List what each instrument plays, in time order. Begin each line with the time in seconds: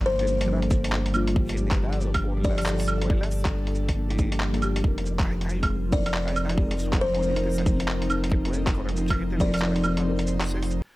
Already playing: sub bass G1, synth keys F3 A#3 D4 G4, analog synth pad G3 A#3 D4
0.06 kalimba C5
0.19 closed hi-hat
0.27 cabasa
0.41 closed hi-hat
0.45 synth keys F3 A#3
0.51 synth keys D4 A4
0.62 closed hi-hat
0.71 kick, cabasa
0.84 closed hi-hat
0.92 clap
1.06 closed hi-hat
1.12 synth keys F3 A#3 D4, cabasa, claves
1.16 synth keys F4
1.27 closed hi-hat
1.31 synth keys F3 A#3
1.36 synth keys D4 G4, kick
1.49 closed hi-hat
1.57 cabasa
1.71 kick, clap, closed hi-hat
1.93 closed hi-hat
2.01 cabasa
2.14 kick, closed hi-hat, claves
2.19 analog synth pad A4
2.42 synth keys F3 A#3 D4, kalimba D5, kick, cabasa
2.47 synth keys G4
2.58 closed hi-hat, claves
2.66 clap
2.80 closed hi-hat
2.88 cabasa, claves
3.01 closed hi-hat
3.06 synth keys F3 A#3
3.10 synth keys D4 G4, kick
3.23 closed hi-hat
3.31 cabasa
3.45 kick, clap, closed hi-hat
3.67 closed hi-hat
3.75 cabasa
3.89 kick, closed hi-hat
3.94 synth keys F3 A#3 D4
3.99 synth keys A4
4.11 closed hi-hat
4.17 synth keys F3 A#3 D4 G4, kick, cabasa
4.32 closed hi-hat
4.40 clap
4.52 synth keys F3 A#3 D4 A4, closed hi-hat
4.60 synth keys F3 A#3 D4 G4, cabasa, claves
4.76 synth keys F3, closed hi-hat
4.82 sub bass F1, analog synth pad F3, synth keys C4 D#4, kick
4.88 synth keys A#4
4.98 closed hi-hat
5.06 cabasa
5.12 analog synth pad C4
5.19 kick, clap, closed hi-hat
5.41 closed hi-hat
5.49 cabasa
5.63 kick, closed hi-hat, claves
5.69 analog synth pad D#4
5.90 synth keys F3 C4 D#4 A#4, kalimba D5, kick, cabasa
6.06 closed hi-hat, claves
6.14 analog synth pad A#4, clap
6.28 closed hi-hat
6.36 cabasa, claves
6.49 closed hi-hat
6.54 synth keys F3 C4, kick
6.59 synth keys D#4 A#4
6.71 closed hi-hat
6.79 cabasa
6.93 kick, clap, closed hi-hat
7.01 kalimba C5
7.14 closed hi-hat
7.22 cabasa
7.36 closed hi-hat
7.40 synth keys F3 C4
7.46 synth keys D#4 C5
7.58 closed hi-hat
7.66 kick, cabasa
7.80 closed hi-hat
7.88 clap
8.02 closed hi-hat
8.07 synth keys F3 C4 D#4, cabasa, claves
8.11 synth keys A4
8.24 synth keys F3, closed hi-hat
8.30 synth keys C4 D#4, kick
8.35 synth keys A#4
8.45 closed hi-hat
8.53 cabasa
8.67 kick, clap, closed hi-hat
8.89 closed hi-hat
8.97 cabasa
9.10 kick, closed hi-hat, claves
9.38 synth keys F3 C4 D#4, kalimba D5, kick, cabasa
9.42 synth keys A#4
9.54 closed hi-hat, claves
9.61 analog synth pad C5, clap
9.76 closed hi-hat
9.84 cabasa, claves
9.97 closed hi-hat
10.01 synth keys F3 C4
10.06 synth keys D#4 A#4
10.19 closed hi-hat
10.27 cabasa
10.41 clap, closed hi-hat
10.62 closed hi-hat
10.71 cabasa